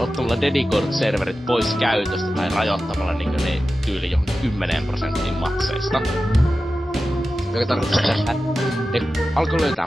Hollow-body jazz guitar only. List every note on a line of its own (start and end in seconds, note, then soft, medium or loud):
0.73 1.00 E3 medium
0.73 1.00 A#3 medium
0.73 1.00 C#4 medium
2.36 2.48 F#3 medium
2.36 2.48 A3 medium
2.36 2.49 D4 medium
3.26 3.38 D3 soft
3.26 3.38 A3 medium
3.26 3.38 C4 medium
3.26 3.39 F#4 soft
4.72 5.40 G3 soft
4.72 5.40 B3 soft
4.72 5.41 F#4 soft
4.72 5.41 A4 soft
5.92 6.04 G3 medium
5.92 6.05 B3 medium
5.92 6.05 F#4 medium
5.92 6.05 A4 medium
6.95 7.21 D3 medium
6.95 7.21 G#3 soft
6.95 7.22 C4 medium
6.95 7.22 F4 medium
7.69 7.81 G3 medium
7.69 7.81 B3 medium
7.69 7.82 F4 medium
7.69 7.82 G#4 medium
9.01 9.56 D#3 medium
9.01 9.57 A#3 medium
9.01 9.57 D4 medium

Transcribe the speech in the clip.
ottamalla dedikoidut serverit pois käytöstä tai rajoittamalla niinkö ne tyyli johonkin 10 prosenttiin matseista. Mm. Joka tarkoittaa, että ne alkoi löytää